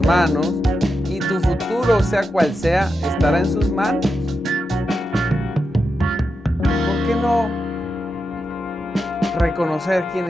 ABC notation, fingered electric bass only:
X:1
M:4/4
L:1/16
Q:"Swing 16ths" 1/4=70
K:Ebm
V:1 name="Fingered electric bass" clef=bass
E,,2 z2 D,,2 z D,, z B,,,2 z2 D,, _F,,2 | E,,2 z2 D,,2 z C,, z B,,,2 z D,,2 z _F,, | E,,16 |]